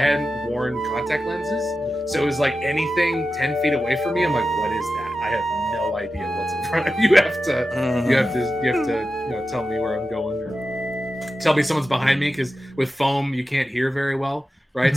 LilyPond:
<<
  \new Staff \with { instrumentName = "Flute" } { \time 6/8 \key e \phrygian \tempo 4. = 58 a''4 b''8 a''4 r8 | g''4 b''8 fis''4 g''8 | \key b \dorian ais''4 c'''8 ais''4. | aes''4 g''8 d''4 ees''8 |
fis''4 gis''8 fis''4 r8 | e''4. r4. | }
  \new Staff \with { instrumentName = "Harp" } { \time 6/8 \key e \phrygian <d, e' d''>16 a'16 fis'16 a'16 e'16 a'16 fis'16 a'16 d''16 des''16 d''16 a'16 | e,16 a'16 fis'16 a'16 e'16 a'16 fis'16 a'16 d''16 des''16 d''16 a'16 | \key b \dorian dis,16 ais'16 g'16 ais'16 eis'16 ais'16 g'16 ais'16 dis''16 d''16 dis''16 ais'16 | f,16 bes'16 g'16 bes'16 f'16 bes'16 g'16 bes'16 ees''16 d''16 ees''16 bes'16 |
d,16 a'16 fis'16 a'16 e'16 a'16 fis'16 a'16 d''16 cis''16 d''16 a'16 | <b,, d' fis' a' cis''>2. | }
>>